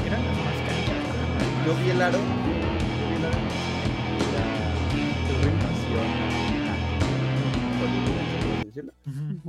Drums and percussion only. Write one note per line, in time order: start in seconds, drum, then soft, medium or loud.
0.34 crash medium
0.69 crash medium
0.87 kick loud
1.05 crash medium
1.40 kick loud
1.40 snare loud
1.40 crash medium
1.74 crash medium
1.93 snare soft
2.11 snare medium
2.28 high tom medium
2.45 mid tom loud
2.62 floor tom loud
2.80 kick loud
2.80 crash medium
3.16 crash medium
3.33 kick loud
3.50 crash loud
3.85 kick loud
3.85 crash medium
4.19 snare loud
4.19 crash loud
4.38 kick loud
4.55 crash medium
4.74 snare soft
4.90 kick loud
4.90 crash medium
5.25 crash medium
5.43 kick loud
5.61 kick loud
5.61 crash medium
5.95 crash medium
6.30 crash medium
6.48 kick loud
6.65 crash medium
7.00 kick loud
7.00 snare loud
7.00 crash medium
7.36 crash medium
7.54 kick loud
7.54 snare soft
7.73 crash medium
8.07 kick loud
8.07 crash medium
8.41 kick loud
8.41 crash medium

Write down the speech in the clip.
eran las más canijas, o sea, eran las más. Yo vi el aro, yo vi el aro en el cine y vi la ¿El adaptación am, ajá, eh, hollywoodense, por así decirlo.